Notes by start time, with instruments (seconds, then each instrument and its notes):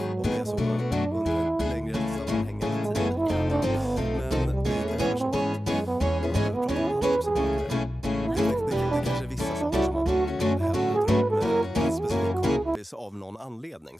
Already playing: upright bass G#2, steel-string acoustic guitar D#3 F#3 B3 D#4 G#4, trombone F#3
0.24 upright bass A2, steel-string acoustic guitar D#3 F#3 B3 D#4 G#4, trombone B3
0.46 trombone G#3
0.57 steel-string acoustic guitar B2 F#3 A3 D4 F#4, upright bass B2, trombone A3
0.79 steel-string acoustic guitar A3 D4 F#4, trombone B3
0.91 upright bass F#2, steel-string acoustic guitar B2 F#3 A3 D4 F#4, trombone D4
1.12 trombone E4
1.25 upright bass E2, steel-string acoustic guitar E3 B3 D4 G#4
1.59 upright bass D2, steel-string acoustic guitar E3 B3 D4 G#4
1.94 upright bass C#2, steel-string acoustic guitar C#3 E3 G#3 A3 C#4 E4 G#4 A4
2.16 steel-string acoustic guitar A3 C#4 G#4
2.27 upright bass G#1, steel-string acoustic guitar C#3 E3 G#3 A3 C#4 E4 G#4 A4
2.62 upright bass A1, steel-string acoustic guitar C#3 E3 G#3 A3 C#4 E4 G#4 A4
2.84 trombone G#3
2.95 upright bass F#1, steel-string acoustic guitar C#3 E3 G#3 A3 C#4 E4 G#4 A4, trombone B3
3.18 trombone E4
3.29 upright bass F1, steel-string acoustic guitar F3 C4 D#4 A4, trombone D#4
3.50 steel-string acoustic guitar C4 D#4 A4, trombone D4
3.62 upright bass G1, steel-string acoustic guitar F3 C4 D#4 A4, trombone C4
3.85 trombone B3
3.96 upright bass B1, steel-string acoustic guitar F3 C4 D#4 A4, trombone A3
4.18 trombone C3
4.31 upright bass C2, trombone D#3, steel-string acoustic guitar F3 C4 D#4 A4
4.53 trombone G3
4.65 upright bass E2, steel-string acoustic guitar E3 G#3 B3 C#4 G#4 C#5, trombone G#3
4.86 trombone A3, steel-string acoustic guitar B3 C#4 G#4
4.99 upright bass A2, steel-string acoustic guitar E3 G#3 B3 C#4 G#4 C#5, trombone B3
5.20 trombone C4
5.33 upright bass G#2, steel-string acoustic guitar E3 G#3 B3 C#4 G#4 C#5, trombone C#4
5.56 trombone E3
5.66 upright bass F#2, steel-string acoustic guitar E3 G#3 B3 C#4 G#4 C#5, trombone G#3
5.87 trombone B3
6.00 upright bass E2, steel-string acoustic guitar E3 G#3 B3 C#4 G#4 C#5, trombone C#4
6.22 trombone E3, steel-string acoustic guitar B3 C#4 G#4
6.34 upright bass G#2, steel-string acoustic guitar E3 G#3 B3 C#4 G#4 C#5, trombone G#3
6.54 trombone B3, muted upright bass stroke
6.68 upright bass D#2, steel-string acoustic guitar E3 G#3 B3 C#4 G#4 C#5, trombone C#4
6.78 trombone E4
6.89 trombone G#4
7.01 upright bass E2, steel-string acoustic guitar E3 G#3 B3 C#4 G#4 C#5, trombone B4
7.24 trombone G#4
7.35 upright bass C#2, steel-string acoustic guitar C#3 E3 G#3 A3 C#4 E4 G#4 A4
7.58 steel-string acoustic guitar A3 C#4 G#4
7.69 upright bass B1, steel-string acoustic guitar C#3 E3 G#3 A3 C#4 E4 G#4 A4
8.03 upright bass A1, steel-string acoustic guitar C#3 E3 G#3 A3 C#4 E4 G#4 A4
8.24 trombone E4
8.37 upright bass F#1, steel-string acoustic guitar C#3 E3 G#3 A3 C#4 E4 G#4 A4, trombone G#4
8.49 trombone B4
8.61 trombone A4
8.71 upright bass E1, steel-string acoustic guitar E3 G3 B3 D4 E4 G4 B4, trombone G4
8.91 steel-string acoustic guitar B3 D4 G4, trombone D4
9.04 upright bass B1, steel-string acoustic guitar E3 G3 B3 D4 E4 G4 B4
9.38 upright bass E2, steel-string acoustic guitar E3 G3 C#4 E4 A4
9.60 trombone D4
9.72 upright bass C#2, steel-string acoustic guitar E3 G3 C#4 E4 A4, trombone F#4
9.94 trombone E4
10.06 upright bass D2, steel-string acoustic guitar D3 F#3 A3 C#4 F#4 A4, trombone F#4
10.27 trombone A3, steel-string acoustic guitar A3 C#4 F#4
10.39 upright bass F#2, steel-string acoustic guitar D3 F#3 A3 C#4 F#4 A4, trombone C#4
10.60 trombone E4
10.73 upright bass A2, steel-string acoustic guitar D3 F#3 A3 C#4 F#4 A4, trombone F#4
10.95 trombone G#4
11.07 upright bass G#2, steel-string acoustic guitar D3 F#3 A3 C#4 F#4 A4, trombone B4
11.30 trombone A4
11.41 upright bass F#2, steel-string acoustic guitar C#3 E3 F#3 A#3 C#4 E4 F#4 A#4, trombone A#4
11.63 steel-string acoustic guitar A#3 C#4 F#4, trombone C#4
11.75 upright bass E2, steel-string acoustic guitar C#3 E3 F#3 A#3 C#4 E4 F#4 A#4, trombone E4
12.00 trombone G#4
12.09 upright bass F#2, steel-string acoustic guitar C#3 E3 F#3 A#3 C#4 E4 F#4 A#4, trombone A#4
12.34 trombone F#4
12.43 upright bass C#2, steel-string acoustic guitar C#3 E3 F#3 A#3 C#4 E4 F#4 A#4
12.48 trombone G#4
12.65 trombone E4